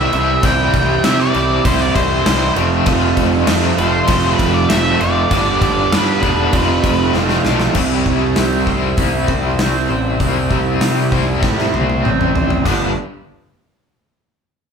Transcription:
Already playing: C3 E3 G3 C4 E4
0.00 E5
0.11 C2 C3 E3 G3 C4 E4, crash
0.43 C2 C3 E3 G3 C4 E4 G5, kick, crash
0.73 C2, kick, crash
1.03 C3 E3 G3 C4 E4 E5, snare, crash
1.20 D5, snare
1.33 C2 C3 E3 G3 C4 E4, crash
1.63 C2 C3 E3 G3 C4 E4 C5, kick, crash
1.81 D5
1.96 C2 C5, kick, crash
2.24 C2 C3 E3 G3 C4 E4, snare, crash
2.55 F1 F2 C3 F3 A3 C4 F4, crash
2.86 F1 F2 C3 F3 A3 C4 F4, kick, crash
3.17 F1, kick, crash
3.47 F2 C3 F3 A3 C4 F4, snare, crash
3.78 F1 F2 C3 F3 A3 C4 F4 C5, crash
4.07 F1 F2 C3 F3 A3 C4 F4, kick, crash
4.33 B4
4.39 F1, kick, crash
4.54 D5
4.69 F1 F2 C3 F3 A3 C4 F4 E5, snare, crash
4.99 F1 F2 C3 F3 A3 C4 F4 D5, crash
5.30 G1 G2 D3 G3 B3 D4 G4, kick, crash
5.61 G1 D5, kick, crash
5.92 G2 D3 G3 B3 D4 G4 B4, snare, crash
6.22 E1 G2 D3 G3 B3 D4 G4, kick, crash
6.53 F1 F2 C3 F3 A3 C4 F4, kick, crash
6.84 F1, kick, crash
7.13 F1 F2 C3 F3 A3 C4 F4, snare
7.29 snare
7.45 B1 F2 C3 F3 A3 C4 F4, snare
7.60 snare
7.75 C2 C3 G3 C4 E4, kick, crash
8.06 C2 G3, kick
8.36 C2 C4, snare, open hi-hat
8.66 C3 G3 C4 E4 C5, kick
8.97 C2 E4, kick, open hi-hat
9.28 C2 C5, kick
9.58 C2 C4, snare, open hi-hat
9.89 A1 C5
10.20 C2 C3 G3 C4 E4, kick, open hi-hat
10.51 C2 G3, kick
10.81 C3 C4, snare, open hi-hat
11.11 C2 C3 G3 C4 E4 C5, kick
11.42 A2 E4, kick, snare
11.59 snare
11.73 C2 C5, high tom
11.90 high tom
12.04 A1 C4, mid tom
12.21 mid tom
12.35 C5, floor tom
12.50 floor tom
12.64 G1 G2 D3 G3 B3 D4 G4, kick, splash

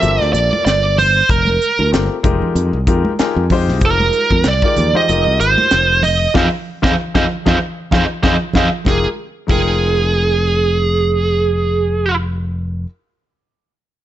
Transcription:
Already playing: E5
0.01 G1 C4 F4 G4 A4 A#4, closed hi-hat
0.21 D2, snare
0.33 A#1 D5, closed hi-hat
0.53 high conga
0.65 G1 D5, snare, closed hi-hat
0.98 C5, open hi-hat, low conga
1.29 F1 A#4, kick, closed hi-hat
1.46 high conga
1.62 closed hi-hat
1.79 D2, high conga
1.92 G1 A3 C4 F4 G4 A#4, snare, closed hi-hat
2.23 F1 G#3 D#4 F4 G4 A#4, kick, closed hi-hat, low conga
2.42 low conga
2.55 F2, closed hi-hat
2.73 C2
2.87 F2 G#3 D#4 F4 G4 A#4, kick, closed hi-hat
3.05 high conga
3.19 G#3 D#4 F4 G4 A#4 G#5, muted fingered electric bass stroke, snare, closed hi-hat
3.36 F2
3.50 G#3 D#4 F4 G4 C5 D#5, kick, open hi-hat, low conga
3.68 C2, snare
3.81 F1, kick, closed hi-hat
3.85 A#4
4.00 high conga
4.13 closed hi-hat
4.31 F2, kick, high conga
4.44 C2, snare, closed hi-hat
4.48 D5
4.62 G#3 D#4 F4 G4 A#4, muted fingered electric bass stroke, kick
4.76 D#2, closed hi-hat, low conga
4.93 G#3 D#4 F4 G4 C5 D#5, low conga
5.09 F1 G#3 D#4 F4 G4 A#4, closed hi-hat
5.27 C2
5.40 G#1 C5, closed hi-hat
5.58 high conga
5.71 F1, snare, closed hi-hat
6.03 D#5, open hi-hat, low conga
6.34 F2 D#4 F4 G#4 C5 D#5 F5, kick, snare, low conga
6.82 F2 D#4 F4 G#4 C5 D#5 F5, kick, snare, low conga
7.14 F2 D#4 F4 G#4 C5 D#5 F5, kick, snare, low conga
7.45 F2 D#4 F4 G#4 C5 D#5 F5, kick, snare, low conga
7.91 F2 D#4 F4 G#4 C5 D#5 F5, kick, snare, low conga
8.23 F2 D#4 F4 G#4 C5 D#5 F5, kick, snare, low conga
8.53 F2 D#4 F4 G#4 C5 D#5 F5, kick, snare, low conga
8.84 F1 G#3 D#4 F4 G4 G#4, kick, snare, high conga
8.89 A#4
9.47 F1 G#3 D#4 F4 G#4 G5, kick, crash, high conga
9.52 A#4

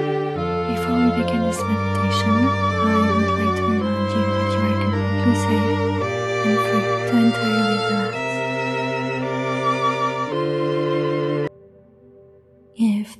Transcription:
Already playing: D3 G4 G5
0.00 G4
0.35 F2 F4 A4 F5
0.78 A4
1.19 C5
1.58 G2 A#4 D5 D6
2.71 F#2 A4
3.09 G4
3.46 F#4
3.80 G2 E4 C5 C6
4.92 D4 A#4 A#5
6.01 A#2 G4 D5 D6
7.06 F5 F6
7.44 A4
8.13 C3 A#4 E5 E6
9.21 A#4 D5 D6
10.31 D3 F4 C5 C6
11.44 B5

